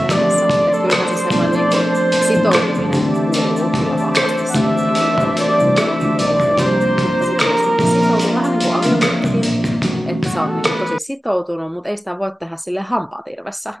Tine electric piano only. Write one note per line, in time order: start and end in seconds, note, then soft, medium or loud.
0.00 0.11 E3 medium
0.00 0.11 A3 medium
0.00 0.11 B3 medium
0.00 0.11 C#4 medium
0.00 0.11 E4 medium
0.00 0.11 F#4 medium
0.10 1.10 F3 medium
0.10 1.10 A3 medium
0.10 0.17 B3 soft
0.10 1.11 D4 medium
0.10 1.11 G4 medium
0.17 1.14 C4 medium
1.31 2.13 F3 medium
1.31 2.13 A3 medium
1.31 1.38 B3 medium
1.31 2.14 D4 medium
1.31 2.14 A4 medium
1.39 2.17 C4 medium
2.34 2.93 F3 medium
2.34 2.91 A3 medium
2.34 2.40 B3 soft
2.34 2.92 D4 medium
2.34 2.94 E4 medium
2.41 2.92 C4 medium
2.92 4.25 E3 medium
2.92 4.25 A3 medium
2.92 4.25 C4 medium
2.92 4.25 D4 medium
2.92 4.26 G4 medium
4.55 5.37 E3 medium
4.55 5.37 A3 medium
4.55 5.38 C4 medium
4.55 5.38 D4 medium
4.55 5.38 G4 medium
5.58 6.40 E3 medium
5.58 6.41 A3 medium
5.58 6.41 C4 medium
5.58 6.41 D4 medium
5.58 5.66 E4 medium
5.68 6.45 F#4 medium
6.57 7.58 F3 medium
6.57 7.58 A#3 medium
6.57 7.58 C4 medium
6.57 7.59 D4 medium
6.57 7.59 G4 medium
7.80 8.62 F3 medium
7.80 8.62 A#3 medium
7.80 8.62 C4 medium
7.80 8.62 D4 medium
7.80 8.63 E5 medium
8.84 8.89 E3 medium
8.84 9.66 A#3 medium
8.84 9.66 C4 medium
8.84 9.66 D4 medium
8.84 9.67 E5 medium
8.91 9.69 F3 medium
9.82 10.98 E3 medium
9.82 10.98 A3 medium
9.82 10.98 B3 medium
9.82 10.98 C#4 medium
9.82 10.98 F#4 medium